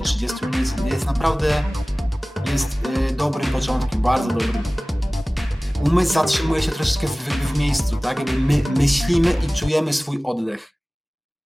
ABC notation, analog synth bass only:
X:1
M:4/4
L:1/16
Q:"Swing 16ths" 1/4=124
K:Gm
V:1 name="Analog synth bass" clef=bass
G,,, z4 z G,,, z2 F,,,2 D,,,2 B,,,2 G,,, | G,,, z4 z G,,, z G,,, z4 z G,,,2 | G,,, z4 z G,,, z2 F,,,2 D,,,2 F,,, G,,, C,, | G,,, z4 z G,,, z G,,, z4 z G,,,2 |
G,,, z4 z G,,, z2 F,,,2 D,,,2 B,,,2 G,,, |]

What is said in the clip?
30 minut jest, jest naprawdę jest y, dobrym początkiem, bardzo dobrym. Umysł zatrzymuje się troszeczkę w, jakby w miejscu, tak? Jakby my myślimy i czujemy swój oddech.